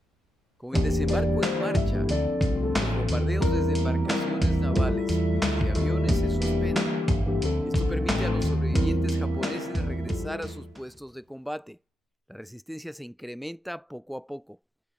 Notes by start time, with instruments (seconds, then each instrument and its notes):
0.73 fingered electric bass E1, analog synth pad D3 E3 G3 A#3 E4, tine electric piano E3 A#3 D4 G4, kick, closed hi-hat
1.07 tine electric piano E3 A#3 D4 G4, upright piano D5, closed hi-hat
1.42 upright piano C5, snare, clap, closed hi-hat
1.60 upright piano D5
1.75 fingered electric bass G1, upright piano E5, kick, closed hi-hat
1.92 tine electric piano E3 A#3 D4 G4
2.09 fingered electric bass D2, tine electric piano F3 C4 D4 A4, analog synth pad F3 A3 C4 F4, upright piano D5, closed hi-hat
2.27 muted fingered electric bass stroke
2.41 fingered electric bass C2, kick, closed hi-hat
2.63 upright piano A4
2.76 fingered electric bass A1, snare, clap, closed hi-hat
3.09 fingered electric bass D#2, closed hi-hat
3.40 fingered electric bass E2, analog synth pad C3 E3 G3 A#3 E5, tine electric piano G3 C4 E4 A#4, upright piano A#4, kick, closed hi-hat
3.75 closed hi-hat
4.06 tine electric piano G3 C4 E4 A#4, snare
4.10 clap, closed hi-hat
4.42 fingered electric bass E2, kick, closed hi-hat
4.72 analog synth pad C3 A3, tine electric piano G3 E4 F4 A4, closed hi-hat
4.77 fingered electric bass F2, kick
4.94 muted fingered electric bass stroke
5.09 fingered electric bass E2, closed hi-hat
5.42 fingered electric bass D2, snare, clap, closed hi-hat
5.61 kick
5.73 fingered electric bass D#2, tine electric piano G3 E4 F4 A4, closed hi-hat
6.06 fingered electric bass E1, tine electric piano E3 A#3 D4 G4, kick, closed hi-hat
6.10 analog synth pad D3 E3 A#3
6.40 tine electric piano E3 A#3 D4 G4, closed hi-hat
6.76 snare, clap, closed hi-hat
7.08 fingered electric bass G1, kick, closed hi-hat
7.26 tine electric piano E3 A#3 D4 G4
7.42 fingered electric bass D2, tine electric piano F3 C4 D4 A4, analog synth pad F3 A3 C4 F4, closed hi-hat
7.61 muted fingered electric bass stroke
7.74 fingered electric bass C2, kick, closed hi-hat
8.09 fingered electric bass A1, snare, clap, closed hi-hat
8.42 fingered electric bass D#2, closed hi-hat
8.73 fingered electric bass E2, analog synth pad C3 E3 G3 A#3 E5, tine electric piano G3 C4 E4 A#4, kick, closed hi-hat
9.09 closed hi-hat
9.39 tine electric piano G3 C4 E4 A#4
9.43 snare, clap, closed hi-hat
9.75 fingered electric bass E2, kick, closed hi-hat
10.06 tine electric piano G3 E4 F4 A4, analog synth pad A3, closed hi-hat
10.10 fingered electric bass F2, kick
10.28 muted fingered electric bass stroke
10.42 fingered electric bass E2, snare, closed hi-hat
10.76 fingered electric bass D2, snare, clap, closed hi-hat
10.94 kick
11.07 fingered electric bass E2, tine electric piano G3 E4 F4 A4, closed hi-hat
11.28 closed hi-hat